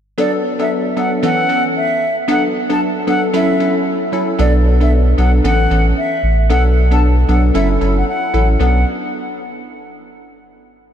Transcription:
0.18 F#3 B3 D4 A4 D5
0.59 F#3 B3 D4 A4 E5
0.97 F#3 B3 D4 A4 F#5
1.23 E3 B3 C#4 A4 F#5
1.49 E3 B3 C#4 A4
1.77 E5
2.28 F#3 B3 D4 A4 F#5
2.69 F#3 B3 D4 A4 A5
3.07 F#3 B3 D4 A4 F#5
3.33 F#3 C#4 E4 A4 E5
3.60 F#3 C#4 E4 A4
4.12 F#3 C#4 E4 A4
4.39 B1 F#3 B3 D4 A4 D5
4.80 F#3 B3 D4 A4 E5
5.18 B1 F#3 B3 D4 A4 F#5
5.44 A1 E3 B3 C#4 A4 F#5
5.71 A1 E3 B3 C#4 A4
5.98 E5
6.23 A1
6.50 B1 F#3 B3 D4 A4 F#5
6.91 F#3 B3 D4 A4 A5
7.28 B1 F#3 B3 D4 A4 F#5
7.54 F#1 F#3 C#4 E4 A4 E5
7.81 F#1 F#3 C#4 E4 A4
7.97 F#5
8.08 F#5
8.34 A1 F#3 C#4 E4 A4
8.60 B1 F#3 B3 D4 A4 F#5

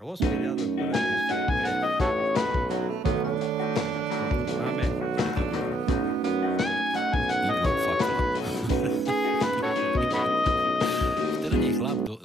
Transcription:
0.20 B1 F#3 A3 C#4 D#4 F#4, kick, closed hi-hat
0.24 F#4
0.58 F#2, muted clean electric guitar stroke, closed hi-hat
0.78 A3 D#4 F#4
0.93 G#5, muted clean electric guitar stroke, snare, closed hi-hat
1.12 muted clean electric guitar stroke
1.29 B1 F#3 A3 D#4 F#4 F#5, closed hi-hat
1.48 B1 G#5, muted clean electric guitar stroke, kick
1.65 F#5, closed hi-hat
1.84 D#5, muted clean electric guitar stroke
2.00 A1 F#4 A4 C#5, muted clean electric guitar stroke, kick, closed hi-hat
2.18 muted clean electric guitar stroke
2.35 F#3 A3 D#4 F#4 B4, snare, closed hi-hat
2.54 B1, kick
2.70 F#3 A3 D#4 F#4, closed hi-hat
2.89 A3, muted clean electric guitar stroke
3.04 B1 D#3 F#3 A3 B3 D#4 F#4 A4 C#5, kick, closed hi-hat
3.24 D4
3.41 muted clean electric guitar stroke, closed hi-hat
3.60 A3 D#4 F#4
3.76 snare, closed hi-hat
3.95 muted clean electric guitar stroke
4.10 F#3 A3 D#4 F#4, closed hi-hat
4.30 B2, muted clean electric guitar stroke, kick
4.47 B1, closed hi-hat
4.66 D4, muted clean electric guitar stroke
4.82 B1, muted clean electric guitar stroke, kick, closed hi-hat
5.01 F#4, muted clean electric guitar stroke
5.17 F#3 A3 D#4 F#4, snare, closed hi-hat
5.36 B1 D4, kick
5.52 B1 F#3 A3 D#4 F#4, closed hi-hat
5.72 B3, muted clean electric guitar stroke
5.87 B1 F#3 A3 C#4 D#4 F#4, kick, closed hi-hat
6.23 F#2 B3, muted clean electric guitar stroke, closed hi-hat
6.43 A3 D#4 F#4
6.59 G#5, muted clean electric guitar stroke, snare, closed hi-hat
6.78 muted clean electric guitar stroke
6.94 B1 F#3 A3 D#4 F#4 F#5, closed hi-hat
7.14 B1 G#5, muted clean electric guitar stroke, kick
7.29 F#5, closed hi-hat
7.49 D#5, muted clean electric guitar stroke
7.64 A1 C#5, muted clean electric guitar stroke, kick, closed hi-hat
7.84 muted clean electric guitar stroke
7.99 F#3 A3 D#4 F#4 B4, snare, closed hi-hat
8.19 B1, kick
8.34 F#3 A3 D#4 F#4, closed hi-hat
8.54 muted clean electric guitar stroke, snare
8.68 B1 F#3 A3 C#4 D#4 F#4 B4, kick, closed hi-hat
9.05 G#4, muted clean electric guitar stroke, closed hi-hat
9.25 A3 D#4 F#4
9.40 B4, muted clean electric guitar stroke, snare, closed hi-hat
9.60 F#4 A4 C#5, muted clean electric guitar stroke
9.76 F#3 A3 D#4 F#4, closed hi-hat
9.95 B2 D#5, muted clean electric guitar stroke, kick
10.10 B1 F#4 B4 D#5, closed hi-hat
10.30 muted clean electric guitar stroke
10.46 B1, muted clean electric guitar stroke, kick, closed hi-hat
10.66 muted clean electric guitar stroke
10.80 F#3 A3 D#4 F#4, snare, closed hi-hat
11.01 B1, kick
11.16 D#2 F#3 A3 D#4 F#4, open hi-hat
11.37 muted clean electric guitar stroke
11.51 E2 E3 G#3 B3 D4 F#4 G#4, kick, closed hi-hat
11.88 B1, muted clean electric guitar stroke, closed hi-hat

